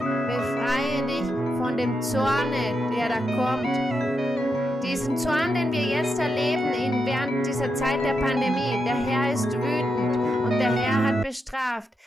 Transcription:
0.01 cello C#3, harmonium C#3 B3 E4, marimba B3, french horn C#4, soprano saxophone E5, glockenspiel D#6
0.06 glockenspiel F#6
0.11 glockenspiel G#6
0.28 cello B2
0.36 marimba G#4, soprano saxophone E5, glockenspiel C#6
0.47 cello C#3
0.57 marimba B3
0.75 cello C#3, marimba B4, soprano saxophone C#5
0.92 cello C#3, marimba B3
1.10 french horn E4
1.19 cello F#3
1.29 marimba G#4
1.37 cello B2
1.46 marimba B3
1.65 cello C#3, marimba F#4
1.83 harmonium B2 A3 D#4, cello B2, marimba B3, french horn D#4
2.10 cello A2
2.19 marimba G#4
2.28 cello B2
2.38 marimba B3, soprano saxophone B4
2.55 cello B2, marimba B4
2.73 cello B2, marimba B3
2.91 soprano saxophone B4
3.00 cello D#3
3.10 marimba F#4
3.19 cello A2
3.27 marimba B3, french horn F#4, soprano saxophone D#5
3.46 cello B2, marimba F#4, soprano saxophone D#5
3.64 harmonium C#3 B3 E4, cello C#3, marimba B3, french horn C#4, soprano saxophone F#5
3.91 cello B2, soprano saxophone E5
4.01 marimba G#4
4.09 cello C#3
4.18 marimba B3, soprano saxophone D#5
4.37 cello C#3, marimba B4, soprano saxophone C#5
4.54 cello C#3, marimba B3
4.83 cello F#3
4.92 marimba G#4
5.01 cello B2
5.10 marimba B3, french horn E4
5.28 cello C#3, marimba F#4
5.47 cello B2, harmonium B2 A3 D#4, marimba B3, french horn F#4
5.74 cello A2
5.83 marimba G#4
5.93 cello B2
6.01 marimba B3, soprano saxophone D#5
6.20 cello B2, marimba B4, soprano saxophone D#5
6.38 cello B2, marimba B3
6.56 soprano saxophone F#5
6.64 cello D#3
6.74 marimba F#4
6.82 cello A2
6.92 marimba B3, soprano saxophone F#5
7.10 cello B2, marimba F#4
7.27 harmonium C#3 B3 E4, cello C#3, marimba B3, french horn G#4
7.56 cello B2
7.64 marimba G#4
7.74 cello C#3
7.82 marimba B3, soprano saxophone E5, glockenspiel B5
8.00 cello C#3, marimba B4, soprano saxophone E5
8.18 cello C#3, marimba B3
8.37 soprano saxophone G#5
8.45 cello F#3
8.54 marimba G#4
8.63 cello B2
8.72 marimba B3, soprano saxophone G#5
8.89 cello C#3, marimba F#4
9.07 cello B2, harmonium B2 A3 D#4, marimba B3, french horn F#4
9.35 cello A2, glockenspiel C#6
9.43 marimba G#4
9.52 cello B2
9.62 marimba B3, soprano saxophone B4
9.79 cello B2, marimba B4
9.98 cello B2, marimba B3
10.09 soprano saxophone C#5
10.16 soprano saxophone B4
10.25 cello D#3
10.34 marimba F#4
10.43 cello A2
10.50 marimba B3, soprano saxophone D#5
10.65 glockenspiel F#6
10.69 cello B2, marimba F#4
10.76 soprano saxophone F#5
10.86 cello A2, harmonium A2 G#3 C#4, marimba C#4, french horn E4, soprano saxophone E5
11.15 cello G#2

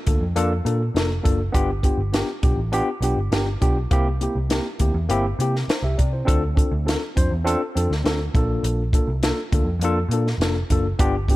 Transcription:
0.07 picked electric bass D2, tine electric piano A#3 D4 F4 A4, kick, closed hi-hat
0.21 picked electric bass F2
0.36 picked electric bass F2, tine electric piano A#3 D4 F4 A4, closed hi-hat
0.65 picked electric bass A#2, tine electric piano A#3 D4 F4 A4, closed hi-hat
0.94 picked electric bass F1, tine electric piano A#3 D4 F4 A4, snare, closed hi-hat
1.23 picked electric bass F#1, tine electric piano A#3 D4 F4 A4, kick, closed hi-hat
1.52 picked electric bass G1, tine electric piano B3 D4 F4 G4, kick, closed hi-hat
1.83 tine electric piano B3 D4 F4 G4, kick, closed hi-hat
1.97 picked electric bass G1
2.13 tine electric piano B3 D4 F4 G4, snare, closed hi-hat
2.43 picked electric bass B1, tine electric piano B3 D4 F4 G4, kick, closed hi-hat
2.56 picked electric bass A1
2.72 tine electric piano B3 D4 F4 G4, closed hi-hat
3.01 picked electric bass B1, tine electric piano B3 D4 F4 G4, closed hi-hat
3.17 picked electric bass G1
3.32 picked electric bass G1, tine electric piano B3 D4 F4 G4, snare, closed hi-hat
3.61 picked electric bass B1, tine electric piano B3 D4 F4 G4, kick, closed hi-hat
3.91 picked electric bass C2, tine electric piano A#3 C4 E4 G4, kick, closed hi-hat
4.21 tine electric piano A#3 C4 E4 G4, closed hi-hat
4.35 picked electric bass C2
4.49 tine electric piano A#3 C4 E4 G4, snare, closed hi-hat
4.79 picked electric bass D2, tine electric piano A#3 C4 E4 G4, kick, closed hi-hat
4.94 picked electric bass E2
5.09 picked electric bass G1, tine electric piano A#3 C4 E4 G4, closed hi-hat
5.39 picked electric bass C3, tine electric piano A#3 C4 E4 G4, closed hi-hat
5.56 snare
5.68 tine electric piano E4 C5, muted picked electric bass stroke, snare, closed hi-hat
5.82 picked electric bass C2, tine electric piano G4 E5
5.98 picked electric bass C3, tine electric piano D5, kick, closed hi-hat
6.13 tine electric piano E4 C5
6.25 picked electric bass D2, tine electric piano C4 D4 F4 A4, kick, closed hi-hat
6.55 tine electric piano C4 D4 F4 A4, kick, closed hi-hat
6.71 picked electric bass D2
6.85 tine electric piano C4 D4 F4 A4, snare, closed hi-hat
7.16 picked electric bass F2, tine electric piano C4 D4 F4 C5, kick, closed hi-hat
7.31 picked electric bass E2
7.44 tine electric piano C4 D4 F4 A4, closed hi-hat
7.75 picked electric bass F2, tine electric piano C4 D4 F4 A4, closed hi-hat
7.90 picked electric bass D2, snare
8.04 picked electric bass D2, tine electric piano C4 D4 F4 A4, snare, closed hi-hat
8.34 picked electric bass A#1, tine electric piano A#3 D4 F4 A4, kick, closed hi-hat
8.63 picked electric bass A#1, closed hi-hat
8.93 tine electric piano A#3 D4 F4 A4, kick, closed hi-hat
9.07 picked electric bass C2
9.23 tine electric piano A#3 D4 F4 A4, snare, closed hi-hat
9.52 picked electric bass D2, tine electric piano A#3 D4 F4 A4, kick, closed hi-hat
9.64 picked electric bass F2
9.80 picked electric bass F2, tine electric piano A#3, closed hi-hat
9.84 tine electric piano D4 F4 A4
10.09 picked electric bass A#2, tine electric piano A#3, closed hi-hat
10.13 tine electric piano D4 F4 A4
10.27 snare
10.38 picked electric bass F1, tine electric piano A#3 D4 F4 A4, closed hi-hat
10.42 snare
10.70 picked electric bass F#1, tine electric piano A#3 D4 F4 A4, kick, closed hi-hat
10.99 picked electric bass G1, tine electric piano B3 D4 F4 G4, kick, closed hi-hat
11.28 tine electric piano B3 D4 F4 G4, kick, closed hi-hat

